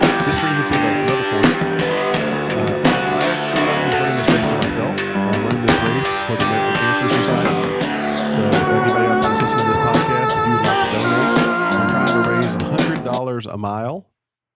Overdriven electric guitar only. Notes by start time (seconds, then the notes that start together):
Already playing: G2
0.00 G4
0.36 D4
0.72 G4
1.08 D4
1.44 G3
1.81 B3
2.16 D2
2.87 F#4
3.22 A3
3.57 F#4
3.94 A3
4.29 A2
4.63 G2
4.99 G2
5.69 G4
6.05 D4
6.40 G4
6.75 D4
7.10 G3
7.46 B3
7.80 D2 A2 D3 A3 F#4
10.63 A#2 F3 A#3 D4 F4 A#4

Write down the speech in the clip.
this brings me to the, another point. Uh, I, I am not just running this race for myself. I'm running this race for the American Cancer Society. So anybody out there that's listening to this podcast, if you would like to donate, I'm trying to raise hundred dollars a mile.